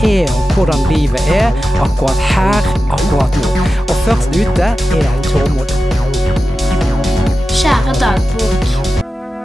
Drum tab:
HH |--o--xo--xox--o-|-xo---o---o---o-|--o--xo--xox--o-|-xo---o---o---ox|
TB |x---x-x-x-x-x-x-|x-x-x-x-x-x-xx-x|x---x-x-x-x-x-x-|x-x-x-x-x-x-x-x-|
SD |----o-----o-o--o|----o-----o--o--|----o-----o-o--o|----o-------o-o-|
BD |o---o---o---o---|o---o---o---o---|o---o---o---o---|o---o---o---o---|

HH |--o--xo--xox--o-|
TB |x---x-x-x-x-x-x-|
SD |----o-----o-o--o|
BD |o---o---o---o---|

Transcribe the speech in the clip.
er og hvordan livet er akkurat her, akkurat nå. Og først ute er Tormod. Kjære dagbok.